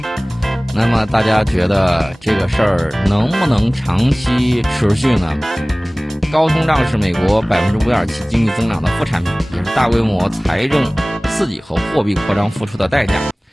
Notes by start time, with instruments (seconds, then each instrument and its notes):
0.03 clean electric guitar C4 F4 A4 C5, closed hi-hat
0.17 slap bass C2, muted clean electric guitar stroke, closed hi-hat
0.30 slap bass A#1, muted clean electric guitar stroke, closed hi-hat
0.42 slap bass C2, clean electric guitar A#3 E4 G4 C5, kick, closed hi-hat
0.55 muted clean electric guitar stroke
0.68 muted clean electric guitar stroke, closed hi-hat
0.81 slap bass A#1, clean electric guitar A#3 E4 G4 C5, closed hi-hat
0.95 kick, snare
1.08 slap bass C2, muted clean electric guitar stroke, closed hi-hat
1.20 clean electric guitar A#3 E4 G4 C5, open hi-hat
1.35 slap bass C2, muted clean electric guitar stroke, closed hi-hat
1.47 slap bass D2, muted clean electric guitar stroke, kick, closed hi-hat
1.60 muted clean electric guitar stroke, closed hi-hat
1.74 slap bass C2, closed hi-hat
1.87 muted clean electric guitar stroke, closed hi-hat
2.00 slap bass C3, kick, snare
2.13 muted clean electric guitar stroke, closed hi-hat
2.27 slap bass D2, clean electric guitar A#3 E4 G4 C5, closed hi-hat
2.40 slap bass A#1, muted clean electric guitar stroke, closed hi-hat
2.53 slap bass C2, clean electric guitar A#3 E4 G4 C5, kick, closed hi-hat
2.66 muted clean electric guitar stroke, closed hi-hat
2.79 muted clean electric guitar stroke, closed hi-hat
2.91 slap bass A#1, clean electric guitar A#3 E4 G4 D5, closed hi-hat
3.06 kick, snare
3.19 slap bass A1, muted clean electric guitar stroke
3.31 clean electric guitar A#3 E4 G4 C5, open hi-hat
3.45 slap bass A#1, muted clean electric guitar stroke, closed hi-hat
3.58 slap bass C2, muted clean electric guitar stroke, kick, closed hi-hat
3.73 muted clean electric guitar stroke, snare
3.85 slap bass C2, closed hi-hat
3.98 muted clean electric guitar stroke, closed hi-hat
4.11 slap bass C3, muted clean electric guitar stroke, kick, snare
4.24 clean electric guitar A#3 E4 G4 C5, kick
4.38 slap bass C2, muted clean electric guitar stroke, open hi-hat
4.51 slap bass C2, muted clean electric guitar stroke, closed hi-hat
4.64 slap bass D2, clean electric guitar C4 F4 A4 C5, kick, closed hi-hat
4.78 muted clean electric guitar stroke, closed hi-hat
4.90 muted clean electric guitar stroke, closed hi-hat
5.02 slap bass C2, clean electric guitar C4 F4 A4 C5, closed hi-hat
5.16 kick, snare
5.30 slap bass D2, muted clean electric guitar stroke, closed hi-hat
5.42 clean electric guitar C4 F4 A4 C5, open hi-hat
5.56 slap bass D2, muted clean electric guitar stroke, closed hi-hat
5.69 slap bass F2, muted clean electric guitar stroke, kick, closed hi-hat
5.82 muted clean electric guitar stroke, snare
5.96 slap bass D2, closed hi-hat
6.09 muted clean electric guitar stroke, closed hi-hat
6.23 slap bass D3, kick, snare
6.35 muted clean electric guitar stroke
6.47 slap bass D2, clean electric guitar C4 F4 A4 C5, closed hi-hat
6.62 slap bass C2, muted clean electric guitar stroke, closed hi-hat
6.75 slap bass D2, clean electric guitar C4 F4 A4 C5, kick, closed hi-hat
6.88 muted clean electric guitar stroke
7.01 muted clean electric guitar stroke, closed hi-hat
7.14 slap bass C2, clean electric guitar C4 F4 A4 D5, closed hi-hat
7.27 muted clean electric guitar stroke, kick, snare
7.41 slap bass A1, muted clean electric guitar stroke
7.53 clean electric guitar C4 F4 A4 C5, open hi-hat
7.68 slap bass C2, muted clean electric guitar stroke, closed hi-hat
7.80 slap bass D2, muted clean electric guitar stroke, kick, closed hi-hat
7.94 muted clean electric guitar stroke, snare, closed hi-hat
8.08 slap bass D2, closed hi-hat
8.21 muted clean electric guitar stroke, closed hi-hat
8.34 slap bass D3, muted clean electric guitar stroke, kick, snare
8.47 clean electric guitar C4 F4 A4 C5
8.61 slap bass A1, muted clean electric guitar stroke, closed hi-hat
8.74 slap bass G1, muted clean electric guitar stroke, closed hi-hat
8.86 slap bass A1, clean electric guitar A3 E4 G4 C#5, kick, closed hi-hat
9.00 muted clean electric guitar stroke, closed hi-hat
9.13 muted clean electric guitar stroke, closed hi-hat
9.25 slap bass G1, clean electric guitar A3 E4 G4 C#5, closed hi-hat
9.40 muted clean electric guitar stroke, kick, snare
9.52 slap bass A1, muted clean electric guitar stroke
9.65 clean electric guitar A3 E4 G4 C#5, open hi-hat
9.79 slap bass A1, muted clean electric guitar stroke, closed hi-hat
9.92 slap bass C#2, muted clean electric guitar stroke, kick, closed hi-hat
10.06 muted clean electric guitar stroke
10.19 slap bass A1, closed hi-hat
10.33 muted clean electric guitar stroke, closed hi-hat
10.45 slap bass A2, kick, snare
10.58 muted clean electric guitar stroke, closed hi-hat
10.70 slap bass A1, clean electric guitar A3 E4 G4 C#5, closed hi-hat
10.85 slap bass G1, muted clean electric guitar stroke, closed hi-hat
10.97 slap bass A1, clean electric guitar A3 E4 G4 C#5, kick, snare, crash
11.24 slap bass A1, clean electric guitar A3 E4 G4 E5, kick, snare
11.76 slap bass A1, clean electric guitar A3 E4 G4 C#5, kick, snare
12.16 slap bass A1, clean electric guitar A3 E4 G4 C#5, kick, snare, crash
12.43 high tom
12.56 mid tom
12.82 floor tom
12.95 floor tom
13.08 slap bass D2, clean electric guitar F3 C4 E4 A4, kick, crash
13.22 closed hi-hat